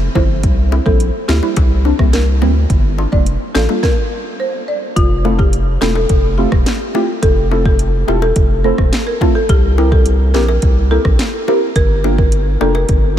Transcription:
0.15 G1 F3 A3 C4 E4 C5, kick, low bongo
0.43 C2, kick, closed hi-hat
0.71 C4 E4, high bongo
0.86 A#1 G3 A#3 C4 E4 A4, kick
1.00 closed hi-hat
1.28 D2 C4 E4 G4, snare, high bongo
1.42 G3 A#3 C4 E4, high bongo
1.56 C2, kick, closed hi-hat, high bongo
1.85 C4 D4, high bongo
1.99 C2 G3 A#3 C4 E4, kick, cross-stick
2.13 A#4, snare, closed hi-hat
2.41 D2 G3 A#3 C4 E4, low bongo
2.70 G1, kick, closed hi-hat
2.98 D4 F4, high bongo
3.12 F1 G3 A#3 D4 F4 D5, kick
3.26 closed hi-hat
3.55 A1 D4 F4 A4, snare, high bongo
3.69 G3 A#3 D4 F4, high bongo
3.83 A#4, kick, snare
4.40 C5
4.68 D5
4.96 F1 F4, kick, closed hi-hat
5.24 A3 C4 E4 F4 A4, high bongo
5.39 G4, kick
5.53 closed hi-hat
5.81 E1 A3 C4 E4 F4 A4, snare, high bongo
5.95 A4, high bongo
6.09 F1, kick, closed hi-hat
6.38 A3 C4 E4 F4 G4 A4
6.52 E1, kick, cross-stick
6.66 snare, closed hi-hat
6.94 A3 C4 E4 F4 G4, low bongo
7.23 F1 A4, kick, closed hi-hat
7.51 A3 C4 E4 F4 A4, high bongo
7.65 A4, kick
7.79 closed hi-hat
8.07 E1 A3 C4 E4 F4 G4 A4, high bongo
8.22 A4, high bongo
8.36 F1, kick, closed hi-hat
8.64 A3 C4 E4 F4 A4 C5
8.78 E1, kick, cross-stick
8.93 snare, closed hi-hat
9.07 A#4
9.21 A3 C4 E4 F4 A4, kick, low bongo
9.35 A4
9.49 C2 G4, kick, closed hi-hat
9.77 A#3 C4 E4 G4 A#4, high bongo
9.92 A4, kick
10.06 closed hi-hat
10.34 A#1 A#3 C4 E4 G4 A#4, snare, high bongo
10.48 A#4, high bongo
10.62 C2, kick, closed hi-hat
10.91 A#3 C4 E4 G4 A4 A#4
11.05 A#1, kick, cross-stick
11.19 snare, closed hi-hat
11.47 A#3 C4 E4 G4 A#4, low bongo
11.76 G1 A#4, kick, closed hi-hat
12.04 A#3 D4 F4 G4 A#4, high bongo
12.18 A#4, kick
12.32 closed hi-hat
12.60 F1 A#3 D4 F4 G4 A4 A#4, high bongo
12.75 A#4, high bongo
12.89 G1, kick, closed hi-hat

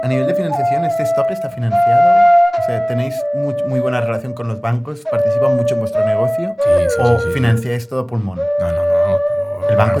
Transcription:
Already playing: E5
0.09 E5
0.13 D5
0.51 A5
0.55 F5
0.90 E5
1.72 F5
2.53 E5 F5
3.16 D5 E5
5.06 E5
5.10 D5
5.93 E5
6.58 D5
6.78 A#4
8.37 D5
9.61 D5

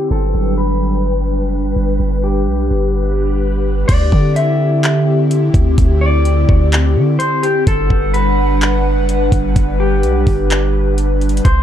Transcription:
Already playing: G5
0.11 G1 F#3 G3 D4 A4 B4 F#6
0.34 G1
0.58 B4
1.41 F#1
1.58 G1
1.76 G1
2.00 G1 G4 F#5
2.24 G4
2.47 B1
2.71 G1
3.88 D2 D3 C4 E4 G4 D5, kick, closed hi-hat, crash
4.12 D3, kick
4.36 E5, closed hi-hat
4.83 clap, closed hi-hat
5.31 closed hi-hat
5.54 D2, kick, closed hi-hat
5.78 D2, kick, closed hi-hat
6.01 D5
6.25 closed hi-hat
6.49 D2, kick
6.72 clap, closed hi-hat
6.96 D3
7.19 C5, closed hi-hat
7.43 G4, closed hi-hat
7.67 G1 G3 D4 A4 B4 F#5, kick, closed hi-hat
7.90 G1, kick
8.14 B4, closed hi-hat
8.62 clap, closed hi-hat
8.97 F#1
9.09 closed hi-hat
9.15 G1
9.32 G1, kick, closed hi-hat
9.56 G1, kick, closed hi-hat
9.80 G4
10.03 B1, closed hi-hat
10.27 G1, kick, open hi-hat
10.51 clap, closed hi-hat
10.98 closed hi-hat
11.21 closed hi-hat
11.29 closed hi-hat
11.37 closed hi-hat
11.45 C2 C3 G3 C4 E4 C5, kick, closed hi-hat

